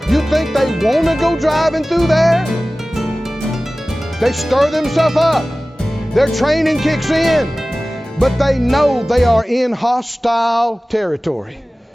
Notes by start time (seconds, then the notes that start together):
Already playing: G#4 B4 F5 G#5
0.02 D2 D5
0.09 D3 F3 C4 D4 A4 C5
0.20 B4
0.27 C5
0.35 A4 D5
0.40 C4 D4
0.46 B4
0.57 D3 F3 C4 D4 A4
0.68 C5
0.80 D5
0.92 B4
1.02 A1 D3 F3 C4 D4 A4 C5
1.19 A4
1.51 D3 F3 C4 D4 A4
1.55 E5
1.83 C#5
1.97 B1 B2 F3 A3 D4 A4 B4
2.01 D5
2.30 A3 D4 A4 C5
2.46 B2 F3 A3 D4 A4 B4
2.79 A#4
2.93 F1 B2 F3 A3 A4 B4
2.97 D4 A4
3.25 D5
3.42 B2 F3 A3 D4 A4 B4
3.53 F5
3.66 E5
3.78 C#5
3.88 E2 E3 B3 D4 G#4 B4 D5
4.02 F5
4.13 G5
4.20 B3 D4 G#4
4.26 A5
4.37 E3 B3 D4 G#4 B4 G#5
4.50 F5
4.61 E5
4.74 D#5
4.84 B1 E3 B3 D4 G#4 B4 D5
4.99 E5
5.09 D#5
5.21 F5
5.32 E3 B3 D4 G#4 B4 E5
5.79 A1 E3 G3 C4 E4 A4
6.11 C4 E4 A4
6.27 E3 G3 C4 E4 A4
6.66 D5
6.75 E1 E3 G3 C4 E4 A4 C5
6.92 E4
7.04 G4
7.16 B4
7.24 E3 G3 C4 E4 A4 C5 E5 G5
7.57 C5 E5
7.72 A1 E3 G3 C4 E4 A4
8.04 C4 E4 A4
8.20 B1 E3 G3 C4 E4 A4 B4 E5
8.68 D2 E3 G3 C4 E4 A4 C5
9.17 E2 E3 G3 C4 E4 A4